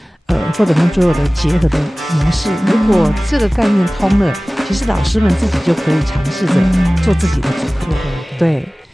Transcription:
0.29 D1 D3, kick, ride, shaker
0.54 D3, ride, shaker
0.66 snare, shaker
0.78 G3, snare, clap, ride, shaker
0.91 D1
1.01 F3, ride, shaker
1.14 A1 C3, snare, shaker
1.25 kick, ride, shaker
1.39 F3
1.49 D3, ride, shaker
1.62 kick, shaker
1.73 snare, clap, ride, shaker
1.86 ride
1.97 D3, open hi-hat, shaker
2.10 shaker
2.21 D1 D3, kick, ride, shaker
2.34 kick
2.45 snare, ride, shaker
2.58 shaker
2.68 D3, snare, clap, ride, shaker
2.81 D1, snare
2.92 D3, snare, ride, shaker
3.04 A1 C3, ride, shaker
3.16 G3, ride, shaker
3.28 D4, ride
3.39 ride, shaker
3.52 D1, kick, shaker
3.63 D3, snare, clap, ride, shaker
3.87 D1, ride, shaker
4.00 C3, snare, shaker
4.10 G1 G3, kick, ride, shaker
4.34 G3, ride, shaker
4.47 snare, shaker
4.59 C4, snare, clap, ride, shaker
4.71 G1
4.82 A3, ride, shaker
4.95 D2 F3, snare, shaker
5.06 kick, ride, shaker
5.19 A3
5.29 G3, snare, ride, shaker
5.42 snare, ride, shaker
5.53 snare, clap, ride, shaker
5.66 snare, ride
5.77 G3, snare, ride, shaker
5.90 snare, ride, shaker
6.01 G1 G3, kick, ride, shaker
6.15 kick
6.25 snare, ride, shaker
6.38 shaker
6.49 G3, snare, clap, ride, shaker
6.62 G1, snare
6.73 G3, snare, ride, shaker
6.85 D2 F3, ride, shaker
6.97 C4, ride, shaker
7.10 G4, ride
7.20 A3, ride, shaker
7.33 G1, kick, shaker
7.44 G3, snare, clap, ride, shaker
7.50 snare, ride
7.57 snare, ride
7.62 snare, ride
7.68 G1, kick, ride, shaker
7.81 F3, shaker
7.91 D1 D3, kick, crash

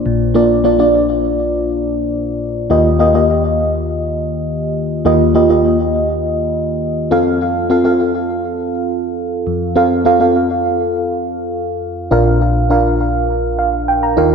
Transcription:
Already playing: A#3 D4 F4 C5 D5
0.06 A#1 A#2
0.34 A#3 D4 F4 D5
0.64 A#3 D4 F4 D5
0.79 A#3 D4 F4 D5
2.70 D#2 D#3 A#3 F4 G4 D#5
2.99 A#3 F4 G4 D#5
3.14 A#3 F4 G4 D#5
5.05 D#2 D#3 A#3 F4 G4 D#5
5.34 A#3 F4 G4 D#5
5.49 A#3 F4 G4 D#5
7.11 F2 C4 F4 A4 F5
7.70 C4 F4 A4 F5
7.84 C4 F4 A4 F5
9.47 F2
9.75 C4 F4 A4 F5
10.05 C4 F4 A4 F5
10.20 C4 F4 A4 F5
12.11 A#1 A#2 D4 F4 A#4 F5
12.70 D4 F4 A#4 F5
13.59 F5
13.88 G5
14.03 A#5
14.17 D#2 D#3 D#4 F4 A#4 F5

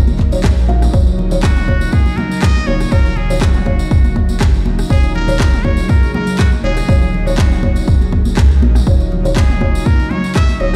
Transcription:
Already playing: D#1 C#3 F#3 A#3 D#4 F4 A#4 C#5
0.07 tambourine, muted conga, high conga
0.19 kick, clap, high conga
0.32 F#3 D#4 F4 C#5, tambourine, muted conga, high conga
0.44 A#1, kick, cross-stick, clap, tambourine
0.57 tambourine
0.68 F#3 D#4 F4 F5, muted conga, high conga
0.82 cross-stick, mid tom, tambourine
0.93 D#1 F#3 D#4 F4 C#5, kick, tambourine, muted conga
1.06 tambourine, low conga
1.19 muted conga, low conga
1.31 F#3 D#4 F4 C#5, tambourine, low conga
1.43 F#4, kick, cross-stick, clap, mid tom, tambourine
1.56 mid tom, tambourine, muted conga
1.68 F#3 D#4 F4 C#5, kick, high conga
1.81 tambourine, muted conga
1.92 G#4, kick, tambourine, high conga
2.06 tambourine, muted conga
2.17 A#4, mid tom, high conga, low conga
2.31 tambourine, muted conga
2.42 D#5, kick, cross-stick, clap, tambourine
2.56 tambourine, high conga
2.67 D#1 F#3 D#4 F4 C#5, muted conga, high conga
2.80 cross-stick, tambourine
2.92 D#1 F#3 D#4 F4 A#4 C#5, kick, tambourine, muted conga
3.06 tambourine, low conga
3.16 G#4, muted conga, low conga
3.30 F#3 D#4 F4 C#5, tambourine, low conga
3.41 F#4, kick, cross-stick, clap, mid tom, tambourine
3.54 mid tom, tambourine, muted conga
3.66 F#3 D#4 C#5 F5, kick, high conga
3.79 tambourine, muted conga
3.91 D#1, kick, tambourine, low conga
4.04 tambourine, muted conga, high conga
4.16 kick, high conga
4.29 tambourine, muted conga, high conga
4.40 F#1, kick, cross-stick, clap, tambourine
4.54 tambourine
4.65 D#1, muted conga, high conga
4.79 cross-stick, tambourine
4.90 D#1 F#3 D#4 F4 G#4 C#5, kick, tambourine, muted conga
5.03 tambourine, low conga
5.15 A#4, muted conga, low conga
5.28 F#3 D#4 F4 C#5, tambourine, low conga
5.39 kick, cross-stick, clap, mid tom, tambourine
5.53 mid tom, tambourine, muted conga
5.64 F#3 D#4 F4 C#5, kick, high conga
5.77 tambourine, muted conga
5.89 A#4, kick, tambourine, high conga
6.03 tambourine, muted conga
6.14 A#4, mid tom, high conga, low conga
6.27 tambourine, muted conga
6.39 F#4, kick, cross-stick, clap, tambourine
6.52 tambourine, high conga
6.64 D#1 F#3 D#4 F4 G#4 C#5, muted conga, high conga
6.77 cross-stick, tambourine
6.88 D#1 F#3 D#4 F4 C#5, kick, tambourine, muted conga
7.02 tambourine, low conga
7.13 muted conga, low conga
7.27 F#3 D#4 F4 F#4 C#5, tambourine, low conga
7.38 F#4, kick, cross-stick, clap, mid tom, tambourine
7.51 mid tom, tambourine, muted conga
7.63 F#3 D#4 F4 C#5, kick, high conga
7.76 tambourine, muted conga
7.87 D#1, kick, tambourine, low conga
8.01 tambourine, muted conga, high conga
8.12 kick, high conga
8.25 tambourine, muted conga, high conga
8.37 C#2, kick, cross-stick, clap, tambourine
8.51 tambourine
8.62 A#1, muted conga, high conga
8.75 cross-stick, mid tom, tambourine
8.87 D#1 F#3 D#4 F4 C#5, kick, tambourine, muted conga
9.00 tambourine, low conga
9.12 muted conga, low conga
9.25 F#3 D#4 F4 C#5, tambourine, low conga
9.36 G#4, kick, cross-stick, clap, mid tom, tambourine
9.50 mid tom, tambourine, muted conga
9.61 F#3 D#4 F4 C#5, kick, high conga
9.75 tambourine, muted conga
9.86 A#4, kick, tambourine, high conga
10.00 tambourine, muted conga
10.11 C#5, mid tom, high conga, low conga
10.24 tambourine, muted conga
10.35 E5, kick, cross-stick, clap, tambourine
10.49 tambourine, high conga
10.60 D#1 F#3 D#4 F4 C#5 D#5, muted conga, high conga

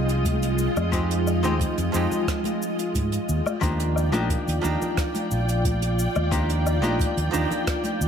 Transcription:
Already playing: C2 F3 G#3 C4 D#4 F4 G4 D#5 G5
0.09 closed hi-hat, cabasa
0.25 kick, closed hi-hat, high conga, cabasa
0.43 closed hi-hat, cabasa
0.58 cabasa
0.76 F2, high conga, cabasa, low woodblock
0.92 F3 G#3 C4 D#4 G4, kick, closed hi-hat, cabasa
1.11 closed hi-hat, cabasa
1.27 cabasa, low woodblock
1.43 D#2 F3 G#3 C4 D#4 G4, closed hi-hat, high conga, cabasa
1.60 kick, closed hi-hat, low conga, cabasa
1.78 F2, closed hi-hat, cabasa
1.92 F2 F3 G#3 C4 D#4, cabasa
1.96 G4
2.11 low conga, cabasa
2.27 kick, cross-stick, closed hi-hat, cabasa
2.44 closed hi-hat, high conga, cabasa
2.62 cabasa
2.79 closed hi-hat, cabasa
2.94 G#2, kick, closed hi-hat, high conga, cabasa
3.12 closed hi-hat, cabasa
3.29 D#2 F4 D5 G5, cabasa
3.46 high conga, cabasa, low woodblock
3.61 D#2 F3 A#3 D4 D#4 G4, kick, closed hi-hat, cabasa
3.80 closed hi-hat, cabasa
3.96 cabasa, low woodblock
4.12 A#1 F3 A#3 D4 D#4 G4, closed hi-hat, high conga, cabasa
4.30 kick, closed hi-hat, low conga, cabasa
4.47 D#2, closed hi-hat, cabasa
4.61 D#2 F3 A#3 D4 D#4, high conga, low conga, cabasa
4.66 G4
4.82 low conga, cabasa
4.97 kick, cross-stick, closed hi-hat, cabasa
5.15 closed hi-hat, high conga, cabasa
5.31 A#1, cabasa
5.49 closed hi-hat, cabasa
5.65 kick, closed hi-hat, high conga, cabasa
5.82 closed hi-hat, cabasa
5.99 cabasa
6.16 D#2, high conga, cabasa, low woodblock
6.31 F3 A#3 D4 D#4 G4, kick, closed hi-hat, cabasa
6.50 closed hi-hat, cabasa
6.66 cabasa, low woodblock
6.82 A#1 F3 A#3 D4 D#4 G4, closed hi-hat, high conga, cabasa
6.99 kick, closed hi-hat, low conga, cabasa
7.17 D#2, closed hi-hat, cabasa
7.31 D#2 F3 A#3 D4 D#4, low conga, cabasa
7.36 G4
7.51 closed hi-hat, low conga, cabasa
7.67 kick, cross-stick, closed hi-hat, cabasa
7.84 closed hi-hat, high conga, cabasa
8.01 D#2, cabasa

